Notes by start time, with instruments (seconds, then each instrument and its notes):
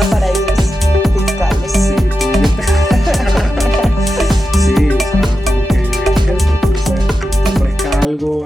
Already playing: string section G4 D5 A5
0.02 synth arpeggio sound G3, snare, percussion blips, shaker
0.12 analog synth bass G1, kick, shaker
0.35 synth arpeggio sound G4, open hi-hat, shaker
0.48 analog synth bass G1, open hi-hat, percussion blips
0.58 synth arpeggio sound G3, kick, snare, shaker
0.71 snare
0.81 analog synth bass D2, open hi-hat, shaker
0.95 synth arpeggio sound G4
1.05 analog synth bass G1, kick, shaker
1.18 synth arpeggio sound G3, closed hi-hat
1.28 open hi-hat, percussion blips, claves, shaker
1.41 analog synth bass G1
1.51 synth arpeggio sound G4, kick, cross-stick, snare, shaker
1.74 analog synth bass G1, synth arpeggio sound G3, open hi-hat, percussion blips, claves, shaker
1.98 analog synth bass G1, kick, shaker
2.11 synth arpeggio sound G4, closed hi-hat
2.20 snare, open hi-hat, claves, shaker
2.34 analog synth bass G1, synth arpeggio sound G3, open hi-hat, percussion blips
2.44 kick, snare, shaker
2.67 analog synth bass D2, synth arpeggio sound G4, open hi-hat, shaker
2.91 analog synth bass G1, synth arpeggio sound G3, kick, shaker
3.04 snare
3.14 kick, open hi-hat, shaker
3.27 analog synth bass G1, synth arpeggio sound G3, snare
3.37 kick, cross-stick, snare, shaker
3.50 synth arpeggio sound D4
3.60 analog synth bass G1, open hi-hat, shaker
3.74 snare, percussion blips
3.83 analog synth bass G1, kick, shaker
3.97 synth arpeggio sound G3
4.06 open hi-hat, shaker
4.20 analog synth bass G1, open hi-hat, percussion blips
4.30 synth arpeggio sound G4, kick, snare, shaker
4.43 snare
4.53 analog synth bass D2, synth arpeggio sound G3, open hi-hat, shaker
4.76 analog synth bass G1, kick, shaker
4.90 synth arpeggio sound G4, closed hi-hat
5.00 open hi-hat, percussion blips, claves, shaker
5.13 analog synth bass G1, synth arpeggio sound G3
5.23 kick, cross-stick, snare, shaker
5.46 analog synth bass G1, synth arpeggio sound G4, open hi-hat, percussion blips, claves, shaker
5.70 analog synth bass G1, synth arpeggio sound G3, kick, shaker
5.84 closed hi-hat
5.93 snare, open hi-hat, claves, shaker
6.06 analog synth bass G1, synth arpeggio sound G4, open hi-hat, percussion blips
6.16 kick, snare, shaker
6.29 synth arpeggio sound G3
6.39 analog synth bass D2, open hi-hat, shaker
6.63 analog synth bass G1, synth arpeggio sound G4, kick, shaker
6.76 snare
6.85 synth arpeggio sound G3, kick, open hi-hat, shaker
6.99 analog synth bass G1, snare
7.09 kick, cross-stick, snare, shaker
7.23 synth arpeggio sound G4
7.33 analog synth bass G1, open hi-hat, shaker
7.45 synth arpeggio sound G3, snare, percussion blips, shaker
7.55 analog synth bass G1, kick, shaker
7.79 synth arpeggio sound G4, open hi-hat, shaker
7.92 analog synth bass G1, open hi-hat, percussion blips
8.02 snare